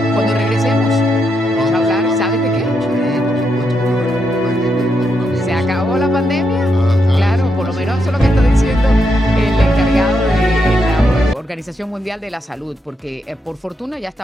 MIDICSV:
0, 0, Header, 1, 14, 480
1, 0, Start_track
1, 0, Tempo, 697674
1, 1805, Time_signature, 4, 2, 24, 8
1, 7798, End_track
2, 0, Start_track
2, 0, Title_t, "Violin section"
2, 0, Program_c, 0, 48
2, 5640, Note_on_c, 0, 76, 54
2, 7535, Note_off_c, 0, 76, 0
2, 7568, Note_on_c, 0, 74, 56
2, 7798, Note_off_c, 0, 74, 0
2, 7798, End_track
3, 0, Start_track
3, 0, Title_t, "Violin section"
3, 0, Program_c, 1, 48
3, 5639, Note_on_c, 1, 69, 59
3, 6575, Note_off_c, 1, 69, 0
3, 6597, Note_on_c, 1, 73, 65
3, 7076, Note_on_c, 1, 78, 67
3, 7081, Note_off_c, 1, 73, 0
3, 7433, Note_off_c, 1, 78, 0
3, 7437, Note_on_c, 1, 76, 51
3, 7561, Note_off_c, 1, 76, 0
3, 7561, Note_on_c, 1, 74, 78
3, 7798, Note_off_c, 1, 74, 0
3, 7798, End_track
4, 0, Start_track
4, 0, Title_t, "Ambient pad"
4, 0, Program_c, 2, 92
4, 0, Note_on_c, 2, 57, 59
4, 0, Note_on_c, 2, 64, 63
4, 0, Note_on_c, 2, 69, 59
4, 0, Note_on_c, 2, 76, 54
4, 1802, Note_off_c, 2, 64, 0
4, 1804, Note_off_c, 2, 57, 0
4, 1804, Note_off_c, 2, 69, 0
4, 1806, Note_off_c, 2, 76, 0
4, 1806, Note_on_c, 2, 71, 61
4, 1808, Note_on_c, 2, 74, 57
4, 1809, Note_on_c, 2, 54, 59
4, 1809, Note_on_c, 2, 66, 61
4, 3722, Note_on_c, 2, 69, 55
4, 3726, Note_off_c, 2, 71, 0
4, 3727, Note_off_c, 2, 74, 0
4, 3728, Note_on_c, 2, 78, 57
4, 5629, Note_off_c, 2, 69, 0
4, 5635, Note_on_c, 2, 61, 64
4, 5637, Note_on_c, 2, 57, 58
4, 5637, Note_on_c, 2, 69, 57
4, 5638, Note_on_c, 2, 76, 60
4, 5646, Note_off_c, 2, 78, 0
4, 5647, Note_off_c, 2, 54, 0
4, 5647, Note_off_c, 2, 66, 0
4, 7532, Note_off_c, 2, 61, 0
4, 7533, Note_off_c, 2, 57, 0
4, 7533, Note_off_c, 2, 69, 0
4, 7534, Note_off_c, 2, 76, 0
4, 7550, Note_on_c, 2, 59, 62
4, 7551, Note_on_c, 2, 74, 64
4, 7552, Note_on_c, 2, 54, 69
4, 7552, Note_on_c, 2, 71, 64
4, 7798, Note_off_c, 2, 54, 0
4, 7798, Note_off_c, 2, 59, 0
4, 7798, Note_off_c, 2, 71, 0
4, 7798, Note_off_c, 2, 74, 0
4, 7798, End_track
5, 0, Start_track
5, 0, Title_t, "French horn section"
5, 0, Program_c, 3, 60
5, 0, Note_on_c, 3, 61, 89
5, 837, Note_on_c, 3, 64, 85
5, 847, Note_off_c, 3, 61, 0
5, 1782, Note_off_c, 3, 64, 0
5, 1807, Note_on_c, 3, 62, 82
5, 2400, Note_off_c, 3, 62, 0
5, 2517, Note_on_c, 3, 59, 64
5, 2756, Note_off_c, 3, 59, 0
5, 2757, Note_on_c, 3, 64, 71
5, 3238, Note_on_c, 3, 62, 54
5, 3241, Note_off_c, 3, 64, 0
5, 3719, Note_on_c, 3, 61, 62
5, 3721, Note_off_c, 3, 62, 0
5, 5374, Note_off_c, 3, 61, 0
5, 5633, Note_on_c, 3, 64, 54
5, 5634, Note_on_c, 3, 61, 51
5, 5807, Note_off_c, 3, 61, 0
5, 5807, Note_off_c, 3, 64, 0
5, 6601, Note_on_c, 3, 61, 45
5, 6605, Note_on_c, 3, 64, 52
5, 6771, Note_off_c, 3, 61, 0
5, 6773, Note_off_c, 3, 64, 0
5, 7542, Note_on_c, 3, 59, 53
5, 7546, Note_on_c, 3, 62, 55
5, 7721, Note_off_c, 3, 59, 0
5, 7723, Note_off_c, 3, 62, 0
5, 7798, End_track
6, 0, Start_track
6, 0, Title_t, "Viola section"
6, 0, Program_c, 4, 48
6, 0, Note_on_c, 4, 69, 57
6, 0, Note_on_c, 4, 76, 61
6, 1778, Note_off_c, 4, 69, 0
6, 1779, Note_off_c, 4, 76, 0
6, 1812, Note_on_c, 4, 66, 57
6, 1813, Note_on_c, 4, 71, 53
6, 3701, Note_off_c, 4, 71, 0
6, 3723, Note_on_c, 4, 69, 40
6, 5479, Note_off_c, 4, 69, 0
6, 5484, Note_off_c, 4, 66, 0
6, 5642, Note_on_c, 4, 61, 57
6, 5642, Note_on_c, 4, 69, 46
6, 5867, Note_off_c, 4, 61, 0
6, 5886, Note_on_c, 4, 61, 41
6, 5941, Note_off_c, 4, 61, 0
6, 6124, Note_on_c, 4, 61, 34
6, 6179, Note_off_c, 4, 61, 0
6, 6362, Note_on_c, 4, 61, 36
6, 6417, Note_off_c, 4, 61, 0
6, 6604, Note_on_c, 4, 61, 57
6, 6828, Note_off_c, 4, 61, 0
6, 6841, Note_on_c, 4, 61, 44
6, 6896, Note_off_c, 4, 61, 0
6, 7083, Note_on_c, 4, 61, 49
6, 7138, Note_off_c, 4, 61, 0
6, 7324, Note_on_c, 4, 61, 51
6, 7379, Note_off_c, 4, 61, 0
6, 7536, Note_off_c, 4, 69, 0
6, 7562, Note_on_c, 4, 59, 63
6, 7562, Note_on_c, 4, 66, 57
6, 7786, Note_off_c, 4, 59, 0
6, 7798, Note_off_c, 4, 66, 0
6, 7798, End_track
7, 0, Start_track
7, 0, Title_t, "Cello section"
7, 0, Program_c, 5, 48
7, 0, Note_on_c, 5, 45, 64
7, 1778, Note_off_c, 5, 45, 0
7, 1803, Note_on_c, 5, 47, 59
7, 3696, Note_off_c, 5, 47, 0
7, 3730, Note_on_c, 5, 42, 43
7, 5482, Note_off_c, 5, 42, 0
7, 5642, Note_on_c, 5, 57, 63
7, 6576, Note_off_c, 5, 57, 0
7, 6600, Note_on_c, 5, 61, 68
7, 7082, Note_off_c, 5, 61, 0
7, 7082, Note_on_c, 5, 66, 77
7, 7436, Note_off_c, 5, 66, 0
7, 7448, Note_on_c, 5, 64, 64
7, 7567, Note_off_c, 5, 64, 0
7, 7567, Note_on_c, 5, 62, 81
7, 7798, Note_off_c, 5, 62, 0
7, 7798, End_track
8, 0, Start_track
8, 0, Title_t, "Trombone section"
8, 0, Program_c, 6, 61
8, 5650, Note_on_c, 6, 57, 46
8, 5652, Note_on_c, 6, 45, 46
8, 5816, Note_off_c, 6, 57, 0
8, 5817, Note_off_c, 6, 45, 0
8, 6590, Note_on_c, 6, 45, 57
8, 6596, Note_on_c, 6, 57, 53
8, 6765, Note_off_c, 6, 45, 0
8, 6768, Note_off_c, 6, 57, 0
8, 7568, Note_on_c, 6, 54, 49
8, 7569, Note_on_c, 6, 47, 46
8, 7735, Note_off_c, 6, 47, 0
8, 7735, Note_off_c, 6, 54, 0
8, 7798, End_track
9, 0, Start_track
9, 0, Title_t, "Analog synth bass"
9, 0, Program_c, 7, 38
9, 5643, Note_on_c, 7, 45, 77
9, 5787, Note_off_c, 7, 45, 0
9, 5884, Note_on_c, 7, 45, 63
9, 6029, Note_off_c, 7, 45, 0
9, 6123, Note_on_c, 7, 57, 64
9, 6268, Note_off_c, 7, 57, 0
9, 6363, Note_on_c, 7, 45, 59
9, 6507, Note_off_c, 7, 45, 0
9, 6604, Note_on_c, 7, 45, 74
9, 6748, Note_off_c, 7, 45, 0
9, 6841, Note_on_c, 7, 57, 59
9, 6986, Note_off_c, 7, 57, 0
9, 7082, Note_on_c, 7, 57, 53
9, 7227, Note_off_c, 7, 57, 0
9, 7321, Note_on_c, 7, 57, 49
9, 7466, Note_off_c, 7, 57, 0
9, 7558, Note_on_c, 7, 47, 72
9, 7704, Note_off_c, 7, 47, 0
9, 7798, End_track
10, 0, Start_track
10, 0, Title_t, "Detuned saw bass"
10, 0, Program_c, 8, 39
10, 5648, Note_on_c, 8, 33, 58
10, 7561, Note_on_c, 8, 35, 58
10, 7571, Note_off_c, 8, 33, 0
10, 7798, Note_off_c, 8, 35, 0
10, 7798, End_track
11, 0, Start_track
11, 0, Title_t, "Double bass section"
11, 0, Program_c, 10, 48
11, 5648, Note_on_c, 10, 33, 57
11, 5703, Note_off_c, 10, 33, 0
11, 5890, Note_on_c, 10, 33, 44
11, 5945, Note_off_c, 10, 33, 0
11, 6125, Note_on_c, 10, 33, 43
11, 6180, Note_off_c, 10, 33, 0
11, 6367, Note_on_c, 10, 33, 42
11, 6422, Note_off_c, 10, 33, 0
11, 6609, Note_on_c, 10, 33, 70
11, 6664, Note_off_c, 10, 33, 0
11, 6845, Note_on_c, 10, 33, 38
11, 6900, Note_off_c, 10, 33, 0
11, 7090, Note_on_c, 10, 33, 44
11, 7145, Note_off_c, 10, 33, 0
11, 7328, Note_on_c, 10, 33, 46
11, 7383, Note_off_c, 10, 33, 0
11, 7566, Note_on_c, 10, 35, 54
11, 7621, Note_off_c, 10, 35, 0
11, 7798, End_track
12, 0, Start_track
12, 0, Title_t, "Impact"
12, 0, Program_c, 11, 103
12, 5648, Note_on_c, 11, 60, 57
12, 7566, Note_off_c, 11, 60, 0
12, 7798, End_track
13, 0, Start_track
13, 0, Title_t, "Swell"
13, 0, Program_c, 12, 103
13, 3731, Note_on_c, 12, 60, 43
13, 5648, Note_off_c, 12, 60, 0
13, 7798, End_track
14, 0, Start_track
14, 0, Title_t, "Taiko and cinematic ensemble drums"
14, 5644, Note_on_c, 9, 41, 74
14, 5712, Note_off_c, 9, 41, 0
14, 6601, Note_on_c, 9, 41, 67
14, 6670, Note_off_c, 9, 41, 0
14, 7560, Note_on_c, 9, 41, 74
14, 7629, Note_off_c, 9, 41, 0
14, 7798, End_track
0, 0, End_of_file